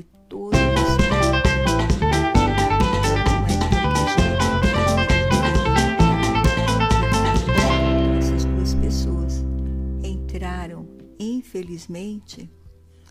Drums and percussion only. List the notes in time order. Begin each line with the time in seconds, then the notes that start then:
0.54 kick, shekere
0.76 cross-stick, closed hi-hat, low agogo, shekere
0.99 kick, high conga, shekere
1.12 cross-stick, low agogo
1.22 closed hi-hat, shekere
1.44 kick, cross-stick, muted conga, low agogo, shekere
1.67 closed hi-hat, muted conga, high conga, shekere
1.79 cross-stick, low agogo
1.90 kick, high conga, shekere
2.12 cross-stick, closed hi-hat, low agogo, shekere
2.35 kick, muted conga, shekere
2.58 cross-stick, closed hi-hat, low agogo, shekere
2.80 kick, high conga, low conga, shekere
2.93 cross-stick, low agogo
3.03 closed hi-hat, shekere
3.26 kick, cross-stick, muted conga, low agogo, shekere
3.49 closed hi-hat, muted conga, high conga, shekere
3.61 cross-stick, low agogo
3.71 kick, high conga, shekere
3.94 closed hi-hat, muted conga, low agogo, shekere
4.17 kick, muted conga, shekere
4.41 cross-stick, closed hi-hat, low agogo, shekere
4.63 kick, high conga, shekere
4.76 cross-stick, low agogo
4.87 closed hi-hat, shekere
5.09 kick, cross-stick, muted conga, low agogo, shekere
5.32 closed hi-hat, muted conga, high conga, shekere
5.45 cross-stick, low agogo
5.54 kick, high conga, shekere
5.77 cross-stick, closed hi-hat, muted conga, low agogo, shekere
6.00 kick, muted conga, shekere
6.23 cross-stick, closed hi-hat, low agogo, shekere
6.44 kick, high conga, low conga, shekere
6.57 cross-stick, low agogo
6.67 closed hi-hat, shekere
6.90 kick, cross-stick, muted conga, low agogo, shekere
7.12 closed hi-hat, muted conga, high conga, shekere
7.25 cross-stick, low agogo
7.34 kick, high conga, shekere
7.58 kick, crash, muted conga, low agogo, shekere